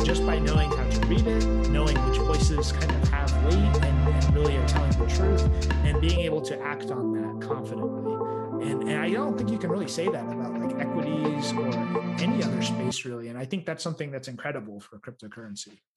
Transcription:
Already playing: A1 A2 A3 E4 G4 A4 C5
0.00 low woodblock, shaker
0.08 G4, cross-stick
0.33 low woodblock
0.47 shaker
0.55 G4, kick
0.71 G4, low woodblock, shaker
0.94 shaker
1.02 cross-stick
1.16 kick, shaker
1.25 E4
1.41 shaker
1.64 shaker
1.87 shaker
1.96 G4, cross-stick
2.19 low woodblock
2.34 shaker
2.41 D2 D3, kick
2.52 E5
2.58 C4, low woodblock
2.69 F4
2.81 shaker
2.89 cross-stick
3.03 kick, shaker
3.28 shaker
3.51 shaker
3.74 low woodblock, shaker
3.83 cross-stick
4.06 low woodblock
4.21 shaker
4.29 kick
4.45 low woodblock, shaker
4.68 shaker
4.76 cross-stick
4.91 kick, shaker
5.00 F4, low woodblock
5.15 shaker
5.23 A4
5.38 shaker
5.46 kick
5.62 shaker
5.71 cross-stick
5.84 kick
5.94 low woodblock
6.09 shaker
6.16 A2 C5
6.32 A3 G4, low woodblock
6.40 G4
6.56 shaker
6.60 C5
6.80 shaker
6.87 G4
7.02 E4, shaker
7.26 shaker
7.50 low woodblock, shaker
7.80 C4, low woodblock
7.97 shaker
8.05 A4
8.20 low woodblock
8.44 shaker
8.52 E4
8.67 shaker
8.72 G4
8.90 shaker
9.14 shaker
9.37 shaker
9.69 low woodblock
9.84 shaker
9.92 A#2
10.03 D5
10.07 F3, low woodblock
10.14 A4
10.31 shaker
10.55 shaker
10.63 C4
10.79 shaker
11.02 shaker
11.25 low woodblock, shaker
11.57 low woodblock
11.72 shaker
11.95 low woodblock
12.18 shaker
12.28 A3
12.42 shaker
12.65 shaker

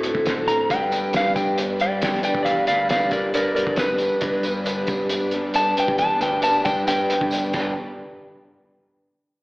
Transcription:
Already playing: A2 C4 F#4 A4
0.03 D3 A3 C4 F#4 A4, closed hi-hat
0.15 A2, kick
0.25 A2 D3 A3 C4 F#4 A4, snare, closed hi-hat
0.48 C4 A#5, closed hi-hat
0.69 G2 D3 G3 B3 D4 G4 B4 D5 G5, kick, closed hi-hat, tambourine
0.91 G3 B3 D4 B4, closed hi-hat, tambourine
1.13 G2 D3 G3 B3 D4 B4 F5, snare, closed hi-hat, tambourine
1.35 G2 G3 B3 D4 B4 G5, kick, closed hi-hat, tambourine
1.57 G3 B3 D4 B4, closed hi-hat, tambourine
1.80 G3 B3 D4 B4 D5 G5, closed hi-hat
2.02 G2 D3 G3 B3 D4 B4 D5 G5, snare, closed hi-hat, tambourine
2.14 snare
2.23 D4 D5 G5, closed hi-hat, tambourine
2.35 G2, kick
2.43 E2 G2 D3 G3 B3 D5 F5, kick, closed hi-hat, tambourine
2.47 D4 B4
2.66 D2 G3 B3 D4 B4 D5 F5, closed hi-hat, tambourine
2.89 G2 D3 G3 B3 D4 B4 D5 F5, snare, closed hi-hat, tambourine
3.11 G2 G3 B3 D4 A#4 B4 D5, kick, closed hi-hat, tambourine
3.33 G2 G3 B3 D4 A#4 B4 D5, closed hi-hat, tambourine
3.55 G3 B3 D4 A#4 B4 D5, closed hi-hat
3.66 G2, kick
3.76 G2 D3 G3 B3 D4 B4, snare, closed hi-hat, tambourine
3.98 D4, closed hi-hat, tambourine
4.21 G2 D3 G3 B3 D4 G4 B4 D5, kick, closed hi-hat, tambourine
4.43 G3 B3 D4 B4, closed hi-hat, tambourine
4.63 G2 D3 G3 B3 D4 B4, closed hi-hat, tambourine
4.86 G2 G3 B3 D4 B4, kick, closed hi-hat, tambourine
5.09 G3 B3 D4 B4, closed hi-hat, tambourine
5.31 B3 D4 B4, closed hi-hat
5.36 G3
5.54 G2 D3 G3 B3 A5, closed hi-hat, tambourine
5.58 D4 B4
5.77 D4 G5, closed hi-hat, tambourine
5.88 G2, kick
5.98 E2 G2 D3 G3 B3 D4 A5, kick, closed hi-hat, tambourine
6.02 B4
6.21 D2 B3 D4 B4 G5, closed hi-hat, tambourine
6.25 G3
6.42 G2 D3 G3 B3 D4 B4 A5, closed hi-hat, tambourine
6.65 G2 G3 B3 D4 B4 G5, kick, closed hi-hat, tambourine
6.87 G2 G3 B3 D4 B4 G5, closed hi-hat, tambourine
7.10 G3 B3 D4 B4, closed hi-hat, tambourine
7.21 G2, kick
7.31 G2 D3 G3 B3 D4, closed hi-hat, tambourine
7.35 B4
7.53 G1 G2 D3 G3 B3 D4 G4 B4 D5, kick, crash, tambourine
7.57 B4

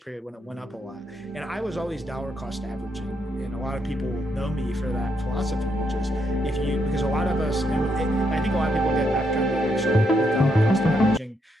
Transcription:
0.25 A1 A2 G5
0.29 G3
0.67 C4
0.87 A4
9.94 A1 A2
10.09 E4
10.40 D3
10.55 A2
10.70 G3
10.85 E3
11.00 A3

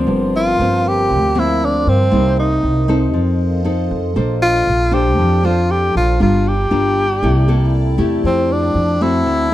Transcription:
Already playing: F3 A#3 C4 A#4 C6
0.07 G1 G2 F5 A5
0.36 F4
0.60 G1 F3 A#3 C4
0.88 G4
1.09 D2 D3
1.35 F3 A#3 C4
1.39 E4
1.65 D4
1.87 G2 C4
2.11 C2 C3 G3 A#3 D#4 D#5 G5
2.39 D#4
2.63 C2
2.88 C4 D#4 A4
3.13 F2 F3 A4 D#5 F5
3.64 C4 D#4 A4
3.91 F2
4.16 A#1 A#3 D4 A4 C5 D5 A5
4.42 F4
4.67 A#1
4.91 D4 G4 A4 C5
5.18 F2 F3
5.43 D4 F4 A4 C5
5.71 G4
5.95 A#1 F4
6.20 G1 G3 D4 F4 A#4 D5 G5 A#5
6.48 G4
6.71 G1 D4 F4 A#4
7.22 C2 C3 A#3 E4 A4 G5 A5
7.48 A#3 E4 A4
7.98 E2 A3 E4 G4
8.24 F2 F3 C4 E5 G5 A5
8.52 D4
8.75 F2
9.01 A3 C4 E4 F#4
9.26 D2 D3 F#4 D5 C6

